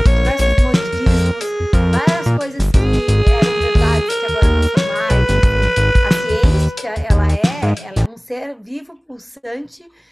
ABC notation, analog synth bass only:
X:1
M:4/4
L:1/16
Q:"Swing 16ths" 1/4=89
K:Abmix
V:1 name="Analog synth bass" clef=bass
B,,,2 B,,, z2 F,, F,,2 z F,, F,,2 z B,, z =G,,, | A,,,2 A,,, z2 E,, E,,2 z E,, E,,2 z2 _C,, =G,,, | A,,,2 A,,, z2 E,, E,,2 z E,, E,,2 z A,, z =A,,, |]